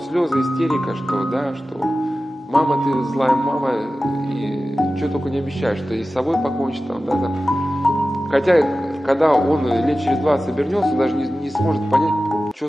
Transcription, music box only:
0.00 0.37 G#5 medium
0.32 0.68 D#6 medium
0.70 1.09 C6 medium
1.09 1.85 D#6 medium
1.82 2.52 G#5 medium
2.55 2.94 A#5 medium
2.93 3.27 C#6 medium
3.28 4.06 A#5 medium
4.02 4.81 G#5 medium
4.78 6.30 F#5 medium
6.34 7.14 F#5 medium
7.11 7.50 G#5 medium
7.48 7.87 B5 medium
7.85 8.64 A#5 medium
8.62 9.39 G#5 medium
9.34 9.73 F#5 medium
9.71 10.10 F5 medium
10.07 10.81 F#5 medium
10.82 11.59 F#5 medium
11.55 11.91 G#5 medium
11.93 12.33 A#5 medium
12.31 12.51 G#5 medium

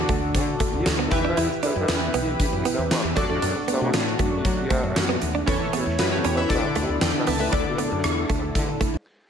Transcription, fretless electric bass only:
0.09 0.36 D2 medium
0.35 0.54 D3 loud
0.73 0.83 D2 medium
0.86 1.05 D2 medium
1.12 1.31 E2 medium
1.37 1.47 E2 loud
1.76 1.85 F#2 medium
1.89 2.08 E2 medium
2.14 2.33 B1 medium
2.52 2.62 F#2 medium
2.78 2.88 E2 medium
3.04 3.14 E2 medium
3.17 3.26 F#2 loud
3.30 3.39 F2 medium
3.42 3.52 F#2 loud
3.81 3.91 B2 medium
3.94 4.13 A2 medium
4.19 4.39 F#2 medium
4.45 4.64 F#3 loud
4.83 4.93 F#2 medium
4.96 5.15 F#2 medium
5.22 5.41 D#2 medium
5.48 5.57 E2 loud
5.86 5.96 E2 medium
5.99 6.18 F#2 medium
6.24 6.44 E2 medium
6.50 6.60 D2 loud
6.63 6.73 D3 medium
6.76 6.85 D2 medium
6.89 6.98 D2 medium
7.01 7.11 E2 medium
7.27 7.46 C#2 medium
7.53 7.62 D2 medium
7.91 8.01 F#2 medium
8.04 8.23 E2 medium
8.30 8.49 D2 medium
8.55 8.74 D3 medium
8.94 8.97 D2 medium

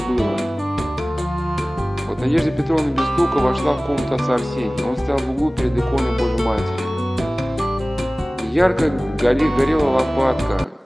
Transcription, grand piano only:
0.00 0.11 B3 medium
0.00 0.11 B4 medium
0.18 0.34 G3 medium
0.18 0.35 G4 medium
0.38 0.54 B3 medium
0.38 0.54 B4 medium
0.58 0.91 D4 medium
0.58 0.91 D5 medium
0.98 1.14 A3 medium
0.98 1.14 A4 medium
1.18 1.50 F3 medium
1.18 1.51 F4 medium
1.58 1.74 A3 medium
1.58 1.75 A4 medium
1.78 2.10 G4 medium
1.78 2.11 G5 medium
2.18 2.34 B3 medium
2.18 2.34 B4 medium
2.38 2.54 D4 medium
2.38 2.54 D5 medium
2.58 2.74 G4 medium
2.58 2.75 G5 medium
2.78 2.94 E4 medium
2.78 2.95 E5 medium
2.98 3.31 C4 medium
2.98 3.31 C5 medium
3.38 3.54 G3 medium
3.38 3.54 G4 medium
3.58 3.74 C4 medium
3.58 3.74 C5 medium
3.78 4.11 E4 medium
3.78 4.11 E5 medium
4.18 4.34 B3 medium
4.18 4.35 B4 medium
4.37 4.70 G#3 medium
4.37 4.70 G#4 medium
4.78 4.94 B3 medium
4.78 4.94 B4 medium
4.98 5.31 G4 medium
4.98 5.31 G5 medium
5.37 5.54 A#3 medium
5.37 5.54 A#4 medium
5.58 5.74 C4 medium
5.58 5.74 C5 medium
5.78 5.94 F#4 medium
5.78 5.95 F#5 medium
5.98 6.14 B3 medium
5.98 6.15 B4 medium
6.18 6.51 A3 medium
6.18 6.51 A4 medium
6.57 6.74 F#3 medium
6.57 6.74 F#4 medium
6.78 6.94 A3 medium
6.78 6.95 A4 medium
6.97 7.30 B3 medium
6.97 7.30 B4 medium
7.38 7.54 C4 medium
7.38 7.54 C5 medium
7.58 7.91 G3 medium
7.58 7.91 G4 medium
7.99 8.15 C4 medium
7.99 8.15 C5 medium
8.18 8.51 F#4 medium
8.18 8.51 F#5 medium
8.58 8.75 A#3 medium
8.58 8.75 A#4 medium
8.79 8.95 C4 medium
8.79 8.95 C5 medium
8.99 9.15 G4 medium
8.99 9.16 G5 medium
9.20 9.36 D4 medium
9.20 9.36 D5 medium
9.40 9.72 B3 medium
9.40 9.72 B4 medium
9.79 9.96 G3 medium
9.79 9.96 G4 medium
9.99 10.16 B3 medium
9.99 10.16 B4 medium
10.19 10.52 D4 medium
10.19 10.52 D5 medium
10.60 10.64 C4 medium
10.60 10.64 C5 medium

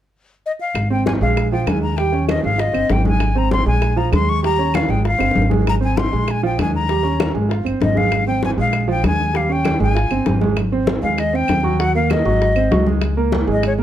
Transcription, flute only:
0.46 0.52 D#5 medium
0.60 0.89 F5 medium
0.92 1.06 G5 medium
1.06 1.12 G#5 medium
1.22 1.50 F5 medium
1.52 1.69 G5 medium
1.67 1.82 G#5 medium
1.82 1.98 A#5 medium
1.97 2.28 G5 medium
2.29 2.43 D#5 medium
2.44 2.61 F5 medium
2.60 2.93 D#5 medium
2.92 3.06 G5 medium
3.08 3.40 G#5 medium
3.38 3.52 A#5 medium
3.53 3.67 C6 medium
3.68 3.99 G#5 medium
3.97 4.13 A#5 medium
4.14 4.31 C6 medium
4.29 4.44 C#6 loud
4.44 4.76 A#5 medium
4.75 4.92 F5 medium
4.90 5.05 G5 medium
5.07 5.49 F5 medium
5.69 5.75 A#5 medium
5.84 6.00 G#5 medium
5.99 6.32 C6 medium
6.31 6.45 G#5 medium
6.46 6.59 G5 medium
6.61 6.74 G#5 medium
6.76 7.32 A#5 medium
7.83 7.99 D#5 medium
7.97 8.27 F5 loud
8.28 8.42 G5 medium
8.45 8.51 G#5 medium
8.60 8.88 F5 loud
8.91 9.04 G5 medium
9.06 9.38 G#5 medium
9.36 9.54 F5 medium
9.52 9.82 G5 medium
9.83 10.39 G#5 medium
11.03 11.21 F5 medium
11.20 11.37 D#5 medium
11.36 11.81 G5 medium
11.80 11.95 F#5 medium
11.96 12.13 F5 medium
12.11 12.87 D#5 medium
13.52 13.64 D#5 medium
13.67 13.73 C#5 medium

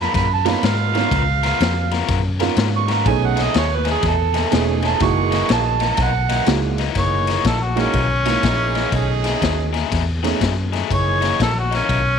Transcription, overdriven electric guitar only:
0.00 0.25 C#3 medium
0.00 0.25 B3 medium
0.00 0.25 F4 medium
0.00 0.24 A#4 medium
0.45 0.73 C#3 medium
0.45 0.73 B3 medium
0.45 0.73 F4 medium
0.45 0.73 A#4 medium
0.94 1.22 C#3 medium
0.94 1.22 B3 medium
0.94 1.22 F4 medium
0.94 1.21 A#4 medium
1.43 1.71 C#3 medium
1.43 1.71 B3 medium
1.43 1.71 F4 loud
1.43 1.70 A#4 medium
1.92 2.19 C#3 medium
1.92 2.19 B3 medium
1.92 2.19 F4 medium
1.92 2.19 A#4 medium
2.40 2.68 C#3 medium
2.40 2.68 B3 medium
2.40 2.67 F4 medium
2.40 2.67 A#4 loud
2.88 3.07 C#3 medium
2.88 3.07 B3 medium
2.88 3.07 F4 medium
2.88 3.06 A#4 medium
3.36 3.65 B2 medium
3.36 3.64 A3 medium
3.36 3.64 D#4 loud
3.36 3.64 G#4 loud
3.85 4.13 B2 medium
3.85 4.13 A3 medium
3.85 4.13 D#4 medium
3.85 4.13 G#4 medium
4.34 4.62 B2 medium
4.34 4.62 A3 medium
4.34 4.62 D#4 medium
4.34 4.62 G#4 loud
4.83 5.02 B2 medium
4.83 5.02 A3 medium
4.83 5.01 D#4 medium
4.83 5.01 G#4 medium
5.31 5.60 F#2 medium
5.31 5.60 E3 medium
5.31 5.60 A#3 loud
5.31 5.59 D#4 loud
5.81 6.09 F#2 medium
5.81 6.09 E3 medium
5.81 6.09 A#3 medium
5.81 6.09 D#4 medium
6.29 6.58 F#2 medium
6.29 6.57 E3 medium
6.29 6.57 A#3 medium
6.29 6.57 D#4 loud
6.80 6.98 F#2 medium
6.80 6.98 E3 medium
6.80 6.97 A#3 medium
6.80 6.97 D#4 loud
7.28 7.56 F#2 medium
7.28 7.56 E3 medium
7.28 7.56 A#3 medium
7.28 7.56 D#4 medium
7.77 8.05 F#2 medium
7.77 8.05 E3 medium
7.77 8.05 A#3 medium
7.77 8.04 D#4 medium
8.26 8.54 F#2 medium
8.26 8.54 E3 medium
8.26 8.54 A#3 medium
8.26 8.54 D#4 medium
8.76 8.94 F#2 medium
8.76 8.94 E3 medium
8.76 8.94 A#3 medium
8.76 8.94 D#4 medium
9.24 9.53 B2 medium
9.24 9.52 A3 medium
9.24 9.52 D#4 medium
9.24 9.52 G#4 loud
9.73 10.01 B2 medium
9.73 10.01 A3 medium
9.73 10.01 D#4 medium
9.73 10.01 G#4 medium
10.23 10.51 B2 medium
10.23 10.51 A3 medium
10.23 10.51 D#4 medium
10.23 10.51 G#4 medium
10.73 10.91 B2 medium
10.73 10.91 A3 medium
10.73 10.91 D#4 medium
10.73 10.91 G#4 medium
11.21 11.50 F#2 medium
11.21 11.50 E3 medium
11.21 11.49 A#3 medium
11.21 11.49 D#4 loud
11.71 11.99 F#2 medium
11.71 11.99 E3 medium
11.71 11.99 A#3 medium
11.71 11.99 D#4 medium

